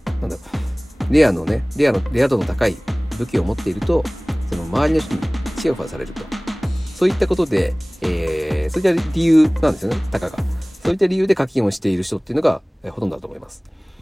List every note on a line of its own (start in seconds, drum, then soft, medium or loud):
0.07 kick loud
0.07 cross-stick medium
0.07 snare medium
0.07 shaker soft
0.30 open hi-hat loud
0.30 shaker medium
0.43 shaker soft
0.54 kick loud
0.54 snare medium
0.54 shaker soft
0.66 shaker soft
0.77 open hi-hat loud
0.77 shaker medium
0.90 shaker soft
1.00 kick loud
1.00 snare medium
1.00 shaker soft
1.24 open hi-hat loud
1.24 shaker medium
1.36 shaker soft
1.47 kick loud
1.47 snare medium
1.47 shaker soft
1.71 open hi-hat loud
1.71 shaker medium
1.83 shaker soft
1.94 kick loud
1.94 snare medium
1.94 shaker soft
2.06 cross-stick medium
2.18 open hi-hat loud
2.18 shaker medium
2.30 shaker soft
2.41 kick loud
2.41 snare medium
2.41 shaker soft
2.54 shaker soft
2.65 cross-stick medium
2.65 open hi-hat loud
2.65 shaker medium
2.77 shaker soft
2.88 kick loud
2.88 snare medium
2.88 shaker soft
3.11 snare medium
3.11 open hi-hat loud
3.11 shaker medium
3.24 shaker soft
3.35 kick loud
3.35 snare medium
3.35 shaker soft
3.47 open hi-hat medium
3.58 snare medium
3.58 open hi-hat loud
3.58 shaker medium
3.71 shaker soft
3.82 kick loud
3.82 snare medium
3.82 shaker soft
4.05 snare medium
4.05 open hi-hat loud
4.05 shaker medium
4.18 shaker soft
4.29 kick loud
4.29 snare medium
4.29 shaker soft
4.41 shaker soft
4.52 snare medium
4.52 open hi-hat loud
4.52 shaker medium
4.65 shaker soft
4.75 kick loud
4.75 snare medium
4.75 shaker soft
4.87 snare medium
4.87 shaker soft
4.99 snare medium
4.99 open hi-hat loud
4.99 shaker medium
5.11 snare medium
5.11 shaker soft
5.22 kick loud
5.22 snare medium
5.22 shaker soft
5.34 snare medium
5.46 snare loud
5.46 open hi-hat loud
5.46 shaker medium
5.58 snare medium
5.58 shaker soft
6.16 snare medium
6.32 snare medium
6.47 snare loud
6.63 kick loud
6.63 crash loud
6.63 shaker medium
6.76 shaker soft
6.87 open hi-hat loud
6.87 ride medium
6.99 shaker medium
7.10 kick loud
7.10 snare loud
7.10 shaker medium
7.22 open hi-hat medium
7.22 shaker soft
7.34 open hi-hat loud
7.34 ride medium
7.46 shaker medium
7.57 kick loud
7.57 cross-stick medium
7.57 shaker medium
7.69 shaker soft
7.80 open hi-hat loud
7.80 ride medium
7.93 shaker medium
8.04 kick loud
8.04 snare loud
8.04 shaker medium
8.16 shaker soft
8.27 cross-stick medium
8.27 open hi-hat loud
8.27 ride medium
8.40 shaker medium
8.51 kick loud
8.51 shaker medium
8.63 shaker soft
8.74 cross-stick medium
8.74 open hi-hat loud
8.74 ride medium
8.87 shaker medium
8.97 kick loud
8.97 snare loud
8.97 shaker medium
9.10 shaker soft
9.21 open hi-hat loud
9.21 ride medium
9.33 shaker medium
9.44 kick loud
9.44 shaker medium
9.56 cross-stick medium
9.56 shaker soft
9.68 open hi-hat loud
9.68 ride medium
9.80 shaker medium
9.91 kick loud
9.91 snare loud
9.91 shaker medium
10.04 shaker soft
10.15 cross-stick medium
10.15 open hi-hat loud
10.15 ride medium
10.27 shaker medium
10.38 kick loud
10.38 shaker medium
10.51 shaker soft
10.62 open hi-hat loud
10.62 ride medium
10.74 shaker medium
10.85 kick loud
10.85 snare loud
10.85 shaker medium